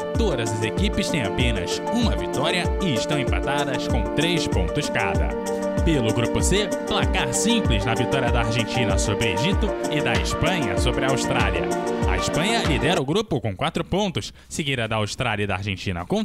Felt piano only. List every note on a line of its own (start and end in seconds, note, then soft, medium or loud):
0.00 0.62 A4 medium
0.00 0.14 D5 medium
0.15 0.30 D4 medium
0.31 0.45 F4 medium
0.46 0.61 D4 medium
0.62 0.76 A4 medium
0.77 0.92 A4 medium
0.93 1.08 D5 medium
1.09 1.24 D4 medium
1.24 1.39 F4 medium
1.40 1.55 D4 medium
1.56 1.69 A4 medium
1.71 1.86 A4 medium
1.87 2.02 D5 medium
2.02 2.17 D4 medium
2.18 2.33 F4 medium
2.34 2.49 D4 medium
2.49 2.63 A4 medium
2.65 2.80 A4 medium
2.80 2.95 D5 medium
2.96 3.11 D4 medium
3.12 3.27 F4 medium
3.28 3.42 D4 medium
3.43 3.57 A4 medium
3.59 3.74 A4 medium
3.74 3.89 D5 medium
3.90 4.05 D4 medium
4.05 4.20 F4 medium
4.21 4.36 D4 medium
4.37 4.52 A4 medium
4.52 4.67 A#4 medium
4.68 4.83 D5 medium
4.83 4.98 D4 medium
4.99 5.14 G4 medium
5.14 5.30 D4 medium
5.30 5.44 A#4 medium
5.46 5.61 A#4 medium
5.61 5.76 D5 medium
5.77 5.92 D4 medium
5.92 6.08 G4 medium
6.08 6.23 D4 medium
6.24 6.38 A#4 medium
6.40 6.55 A#4 medium
6.55 6.70 D5 medium
6.71 6.86 D4 medium
6.87 7.02 G4 medium
7.02 7.17 D4 medium
7.18 7.32 A#4 medium
7.33 7.48 A#4 medium
7.49 7.64 D5 medium
7.65 7.80 D4 medium
7.80 7.95 G4 medium
7.96 8.11 D4 medium
8.11 8.25 A#4 medium
8.27 8.42 A#4 medium
8.43 8.58 D5 medium
8.58 8.73 D4 medium
8.74 8.89 G4 medium
8.90 9.05 D4 medium
9.05 9.19 A#4 medium
9.21 9.36 A#4 medium
9.36 9.52 D5 medium
9.52 9.67 D4 medium
9.68 9.83 F4 medium
9.84 9.99 D4 medium
9.99 10.13 A#4 medium
10.15 10.30 A#4 medium
10.30 10.45 D5 medium
10.46 10.61 D4 medium
10.61 10.77 F4 medium
10.77 10.92 D4 medium
10.93 11.07 A#4 medium
11.08 11.24 A#4 medium
11.24 11.39 D5 medium
11.39 11.55 D4 medium
11.55 11.70 F4 medium
11.71 11.86 D4 medium
11.86 12.00 A#4 medium
12.02 12.17 A#4 medium
12.17 12.33 D5 medium
12.33 12.48 D4 medium
12.49 12.64 F4 medium
12.64 12.80 D4 medium
12.80 12.94 A#4 medium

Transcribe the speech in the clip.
todas as equipes têm apenas uma vitória e estão empatadas com 3 pontos cada. Pelo grupo C, placar simples na vitória da Argentina sobre Egito e da Espanha sobre a Austrália. A Espanha lidera o grupo com 4 pontos, seguida da Austrália e da Argentina com